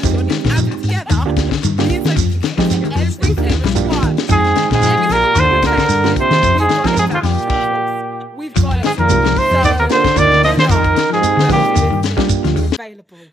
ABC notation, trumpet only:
X:1
M:4/4
L:1/16
Q:"Swing 16ths" 1/4=112
K:Fdor
V:1 name="Trumpet"
z16 | z16 | A3 A3 B2 c2 B4 c2- | c A2 B A F G8 z2 |
z2 A B3 c2 d B c2 d2 e c | B3 A3 G4 z6 |]